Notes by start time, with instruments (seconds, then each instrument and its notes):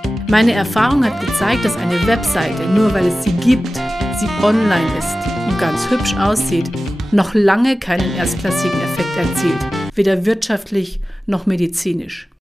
0.04 fingered electric bass C3, clean electric guitar G3, kick, closed hi-hat
0.17 kick
0.28 clean electric guitar F3, muted fingered electric bass stroke, kick, snare, closed hi-hat
0.41 fingered electric bass G2, snare, closed hi-hat
0.53 clean electric guitar E3, closed hi-hat
0.66 clean electric guitar F3
0.77 fingered electric bass C3, clean electric guitar E3, closed hi-hat
0.90 kick, closed hi-hat
1.02 fingered electric bass G2, tenor saxophone C4, closed hi-hat
1.12 tenor saxophone F4
1.21 tenor saxophone A#4
1.27 clean electric guitar E3, tenor saxophone D5, kick, snare, closed hi-hat
1.40 fingered electric bass A#2, tenor saxophone C5, closed hi-hat
1.52 clean electric guitar F3, tenor saxophone A#4, kick, closed hi-hat
1.67 tenor saxophone D4
1.77 fingered electric bass A#2, tenor saxophone F4, closed hi-hat
1.90 tenor saxophone A#4, closed hi-hat
2.02 fingered electric bass G2, clean electric guitar G3, tenor saxophone A4, kick, closed hi-hat
2.15 tenor saxophone F4, kick
2.26 tenor saxophone D4, muted clean electric guitar stroke, kick, snare, closed hi-hat
2.39 fingered electric bass C3, tenor saxophone A#3, snare, closed hi-hat
2.52 clean electric guitar E3, tenor saxophone A3, closed hi-hat
2.64 clean electric guitar F3
2.76 fingered electric bass C3, clean electric guitar E3, open hi-hat
2.89 clean electric guitar D3, kick, closed hi-hat
3.00 fingered electric bass C3, snare, closed hi-hat
3.26 clean electric guitar E3, kick, snare, closed hi-hat
3.38 fingered electric bass C3, closed hi-hat
3.51 clean electric guitar F3, kick, closed hi-hat
3.64 snare
3.75 fingered electric bass C3, tenor saxophone F4, snare, closed hi-hat
3.89 snare, closed hi-hat
4.00 fingered electric bass C3, clean electric guitar G3, kick, closed hi-hat
4.14 kick
4.24 clean electric guitar F3, tenor saxophone D#4, muted fingered electric bass stroke, kick, snare, closed hi-hat
4.38 fingered electric bass G2, snare, closed hi-hat
4.52 tenor saxophone D#4, closed hi-hat
4.63 clean electric guitar F3
4.74 fingered electric bass C3, clean electric guitar E3, closed hi-hat
4.88 clean electric guitar D3, kick, closed hi-hat
4.99 fingered electric bass G2, tenor saxophone F4, snare, closed hi-hat
5.25 clean electric guitar E3, kick, snare, closed hi-hat
5.37 fingered electric bass A#2, closed hi-hat
5.49 clean electric guitar F3, tenor saxophone G4, kick, closed hi-hat
5.74 fingered electric bass A#2, closed hi-hat
5.88 snare, closed hi-hat
5.99 fingered electric bass G2, clean electric guitar G3, kick, closed hi-hat
6.13 kick
6.24 muted clean electric guitar stroke, kick, closed hi-hat
6.37 fingered electric bass C3, snare, closed hi-hat
6.49 clean electric guitar E3, closed hi-hat
6.61 clean electric guitar F3
6.74 fingered electric bass C3, clean electric guitar E3, snare, open hi-hat
6.86 clean electric guitar D3, kick, closed hi-hat
7.00 kick, crash
7.98 fingered electric bass C3, clean electric guitar G3, kick, crash
8.23 fingered electric bass A#2, clean electric guitar E3, kick, snare, closed hi-hat
8.37 kick, snare, closed hi-hat
8.48 fingered electric bass C3, clean electric guitar F3, trumpet D5, closed hi-hat
8.63 closed hi-hat
8.73 fingered electric bass C3, clean electric guitar E3, closed hi-hat
8.97 clean electric guitar D3, trumpet A#4, closed hi-hat
9.12 closed hi-hat
9.23 fingered electric bass C3, clean electric guitar F3, kick, snare, closed hi-hat
9.35 fingered electric bass C3, trumpet G4, snare, closed hi-hat
9.49 clean electric guitar D3, closed hi-hat
9.61 fingered electric bass C3, kick
9.72 fingered electric bass G2, clean electric guitar E3, trumpet A4, open hi-hat
9.87 closed hi-hat